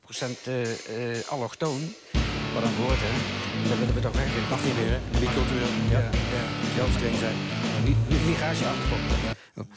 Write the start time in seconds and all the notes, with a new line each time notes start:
0.14 closed hi-hat
0.65 closed hi-hat
1.14 closed hi-hat
1.65 closed hi-hat
2.14 D2 A2 D3, kick, snare, open hi-hat
2.64 snare, open hi-hat
2.89 G2 D3 G3, kick, crash
3.16 snare
3.52 A2 E3 A3
3.64 snare, open hi-hat
3.77 D2 A2
3.89 kick
4.14 kick, snare, open hi-hat
4.27 D2 A2 D3
4.51 G2 D3 G3
4.63 snare, open hi-hat
4.77 muted distorted electric guitar stroke
4.89 kick
5.14 kick, snare, open hi-hat
5.26 D2 A2 D3
5.39 kick
5.50 C3 G3
5.63 D2 A2, snare, open hi-hat
5.76 D2 A2
5.88 kick
6.13 D2 A2 D3, kick, snare, open hi-hat
6.62 snare, open hi-hat
6.87 G2 D3 G3, kick
7.12 snare, open hi-hat
7.49 A2 E3 A3
7.62 snare, open hi-hat
7.75 D2 A2
7.87 kick
8.11 A2 E3 A3, kick, snare, open hi-hat
8.60 C3 G3 C4, snare, open hi-hat
8.85 D2 A2 D3, kick
9.10 G2 D3, kick, snare, open hi-hat
9.22 D2 A2 D3